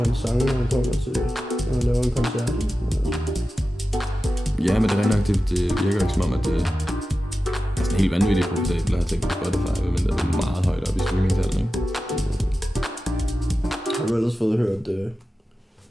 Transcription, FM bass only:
0.05 0.68 G1 loud
0.93 1.03 G1 medium
1.15 1.26 B1 loud
1.59 1.78 G1 medium
1.81 2.12 D#1 loud
2.17 2.24 D#1 loud
2.47 3.00 A#1 loud
3.05 3.33 D#2 medium
3.36 3.46 A#1 loud
3.58 4.21 G1 loud
4.46 4.56 G1 medium
4.68 4.78 B1 loud
5.12 5.30 G1 medium
5.34 5.65 D#1 loud
5.70 5.76 D#1 loud
6.00 6.53 A#1 loud
6.58 6.86 D#2 medium
6.89 6.99 A#1 loud
7.11 7.74 G1 loud
7.99 8.09 G1 medium
8.21 8.31 B1 loud
8.65 8.83 G1 medium
8.87 9.18 D#1 loud
9.22 9.29 D#1 loud
9.53 10.06 A#1 loud
10.11 10.39 D#2 medium
10.41 10.52 A#1 loud
10.64 11.27 G1 loud
11.52 11.62 G1 medium
11.74 11.84 B1 loud
12.18 12.36 G1 medium
12.40 12.71 D#1 loud
12.75 12.82 D#1 loud
13.06 13.50 A#1 loud
13.50 13.61 A#1 loud
13.64 13.71 A#1 loud

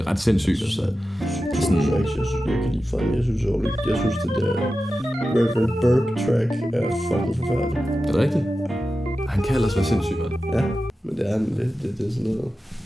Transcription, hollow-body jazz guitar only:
1.20 1.38 D3 medium
1.20 1.39 A3 medium
1.20 1.39 C4 medium
1.20 1.39 F4 medium
1.52 2.00 D3 medium
1.52 2.00 A3 medium
1.52 2.00 C4 medium
1.52 2.01 F4 medium
2.47 2.65 G#3 medium
2.47 2.65 C4 medium
2.47 2.66 F#4 medium
2.47 2.66 A#4 medium
2.98 3.09 G#3 medium
2.98 3.09 C4 medium
2.98 3.10 F#4 medium
2.98 3.10 A#4 medium
3.93 4.04 G3 medium
3.93 4.05 D4 medium
3.93 4.05 F4 loud
4.56 4.67 G3 medium
4.56 4.68 B3 medium
4.56 4.68 F4 medium
4.56 4.68 G#4 medium
5.21 5.31 A#3 medium
5.21 5.32 D#4 medium
5.21 5.32 G4 medium
6.16 6.26 G3 medium
6.16 6.27 D4 medium
6.16 6.27 F4 medium
7.11 7.22 G3 medium
7.11 7.22 D4 medium
7.11 7.22 F4 medium
7.74 8.15 D3 medium
7.74 8.16 G#3 medium
7.74 8.16 C4 medium
7.74 8.16 F4 medium
8.69 9.11 A#3 medium
8.69 9.11 D#4 medium
8.69 9.11 F4 medium
9.76 9.94 A#3 medium
9.76 9.95 D#4 medium
9.76 9.95 F4 medium
10.59 10.70 G3 medium
10.59 10.70 A#3 medium
10.59 10.71 C#4 medium

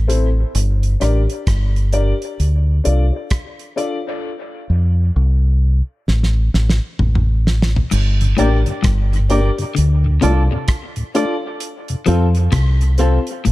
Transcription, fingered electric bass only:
0.00 0.43 A1 medium
0.55 0.95 G1 loud
1.02 1.26 A1 medium
1.48 2.12 G1 medium
2.40 2.79 D2 medium
2.86 3.10 C2 medium
4.70 5.10 F2 medium
5.16 5.80 C2 loud
6.09 6.48 A1 medium
6.54 6.79 A1 medium
7.00 7.80 A1 medium
7.93 8.33 G1 loud
8.39 8.63 A1 medium
8.85 9.49 G1 medium
9.78 10.17 D2 medium
10.24 10.48 C2 loud
12.08 12.47 F2 medium
12.53 13.17 C2 loud
13.47 13.52 A1 loud

